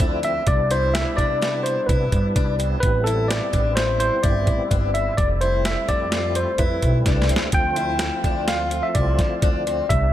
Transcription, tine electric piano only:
0.25 E5
0.48 D5
0.71 C5
0.94 E5
1.17 D5
1.63 C5
1.86 B4
2.80 B4
3.04 A4
3.28 D5
3.76 C5
4.00 C5
4.23 D5
4.94 E5
5.17 D5
5.41 C5
5.65 E5
5.89 D5
6.36 C5
6.59 B4
7.54 G5
8.48 F5
8.83 E5
8.95 D5
9.89 E5

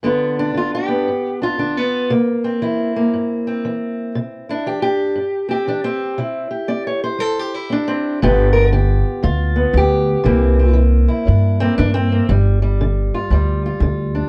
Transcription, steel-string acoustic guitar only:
0.03 G2 D3 B3 D4 F4
0.39 D4
0.54 D3 F4
0.75 G4
0.89 B3
1.08 G2
1.42 D4 F4
1.58 D3 D4
1.77 B3
2.10 C3 A#3
2.44 C4
2.62 E3 E4
2.96 A#3
3.14 G2
3.47 C4
3.65 E3
4.15 C3
4.49 D4 E4
4.66 E3 G4
4.82 G4
5.16 G2
5.49 C4 G4
5.67 E3 D4
5.84 C4
6.18 C3 E4
6.51 G4
6.68 C4 D5
6.87 C#5
7.04 C5
7.18 G3 A4
7.39 G4
7.54 E4
7.70 C4 D4
7.88 C4
8.22 G2 D3 B3 F4 G4
8.53 A#4
8.72 D3 G4
9.23 D3 F4
9.56 B3
9.73 D3
9.77 G4
10.24 C3 E3 A#3 C4
10.59 C4
10.73 E3
11.08 E4
11.27 G2 D4
11.60 A#3 C4
11.78 E3 D4
11.94 C4
12.12 A#3
12.29 G2 G3
12.62 G3
12.81 D3
13.14 F4
13.31 G2 G3
13.66 F4
13.82 D3
14.15 D4

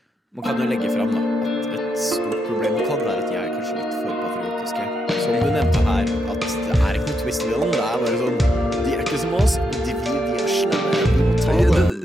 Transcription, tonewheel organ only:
0.42 A#3 D4 A4
0.48 C5
2.74 A#3 F#4 F5
2.79 D#5
4.08 C6
4.41 A#5
4.95 F#5
5.08 F#4 D5 D#5
5.28 A4 F5
5.41 A#4 D#5 F#5
5.62 F#4 D#5
5.72 A#3 D4 A4
5.77 C5
8.37 A#3 G4 A4
8.43 F5
11.03 A#3 D4 A4 C5

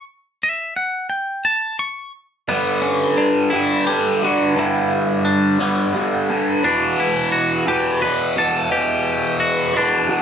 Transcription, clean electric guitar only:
0.43 E5
0.76 F#5
1.10 G5
1.45 A5
1.79 C#6
2.49 B3
2.82 C#4
3.17 D4
3.50 E4
3.87 G4
4.25 F#4
4.59 E4
5.25 D4
5.60 B3
6.64 D4
7.00 E4
7.32 F#4
7.68 G4
8.02 B4
8.38 A4
8.72 G4
9.40 F#4
9.77 D4

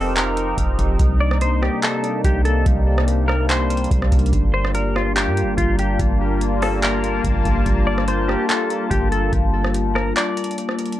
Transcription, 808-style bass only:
Already playing: F1
0.58 F1
0.79 F1
1.00 C2
2.24 C2
2.66 C2
3.91 C2
4.12 C2
4.33 G1
5.27 G2
5.42 G1
5.58 G1
5.99 G1
7.24 G1
7.45 G1
7.66 G1
8.91 G1
9.33 G1

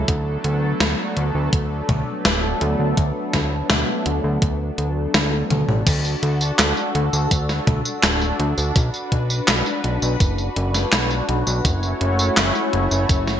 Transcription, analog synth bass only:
0.08 D2
0.44 D2
0.80 D2
1.17 D2
1.35 D2
1.53 D2
1.89 D2
2.25 D1
2.61 D2
2.79 D2
2.97 D2
3.33 D2
3.70 D2
4.06 D2
4.24 D2
4.42 D2
4.78 D2
5.14 D2
5.50 D2
5.68 A1
5.87 D2
6.23 D2
6.59 D2
6.95 D2
7.13 D2
7.31 D2
7.67 D2
8.03 D1
8.40 D2
8.58 D2
8.76 B1
9.12 B1
9.48 B1
9.84 B1
10.02 B1
10.20 F#1
10.56 F#1
10.93 B1
11.29 B1
11.47 B1
11.65 F#1
12.01 F#1
12.37 F#1
12.73 F#1
12.91 F#1
13.09 F#1

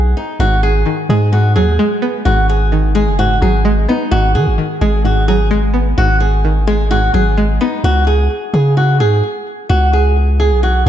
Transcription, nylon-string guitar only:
Already playing: G#4
0.17 D#4
0.40 F#4
0.63 G#4
1.10 G#4
1.33 F#4
1.56 G#4
2.25 F#4
2.49 G#4
2.95 G#4
3.19 F#4
3.42 G#4
3.89 D#4
4.11 F#4
4.35 G#4
4.81 G#4
5.05 F#4
5.28 G#4
5.98 F#4
6.20 G#4
6.67 G#4
6.91 F#4
7.14 G#4
7.61 D#4
7.84 F#4
8.07 G#4
8.54 G#4
8.77 F#4
9.00 G#4
9.69 F#4
9.93 G#4
10.40 G#4
10.63 F#4

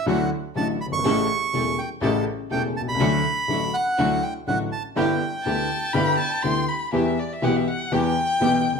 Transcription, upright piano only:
0.06 D2 D3 F#3 A3 E4
0.55 A1 A2 D3 F#3 A3 E4
0.86 F#1
0.92 G1
0.99 G#1
1.05 A1 A2 C#3 G3 A3 E4
1.53 E1 E2 C#3 G3 A3 E4
2.01 A1 A2 C#3 G3 A3 E4
2.51 E1 E2 C#3 G3 A3 E4
2.81 B1
2.88 C2
2.95 C#2
3.00 D2 D3 F#3 A3 E4
3.48 A1 A2 D3 F#3 A3 E4
3.99 D2 D3 F#3 A3 E4
4.47 A1 A2 D3 F#3 A3 E4
4.96 G1 G2 D3 G3 B3 E4
5.46 D2 D3 G3 B3 E4
5.94 G1 G2 D3 G3 B3 E4
6.44 D2 D3 G3 B3 E4
6.93 E2 E3 G3 B3 G4
7.42 B1 B2 E3 G3 B3 G4
7.92 E2 E3 G3 B3 G4
8.41 B1 B2 E3 G3 B3 G4
8.72 F#1

